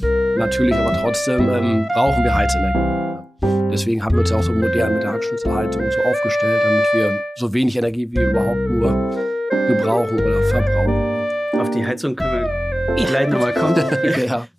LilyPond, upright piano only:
\new Staff \with { instrumentName = "Upright piano" } { \time 3/4 \key c \mixolydian \tempo 4 = 89 r4 <g c' e'>8 r8 <g c' e'>8 r8 | r4 <e g c'>8 r8 <g c' g'>8 r8 | r4 <a c' f'>8 r8 <a c' f'>8 r8 | r2. |
r4 <g c' e'>8 r8 <g c' d'>8 r8 | r4 <bes d' g'>8 r8 <bes d' g'>8 r8 | r4 <c' f' a'>8 r8 <c' f' a'>8 r8 | }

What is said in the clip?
Natürlich aber trotzdem ähm, brauchen wir Heizenergie. Ne? Deswegen haben wir uns ja auch so modern mit der Hackschnitzelheizung und so aufgestellt, damit wir so wenig Energie wie überhaupt nur gebrauchen oder verbrauchen. Ne? Auf die Heizung können wir ja. gleich nochmal kommen. ja.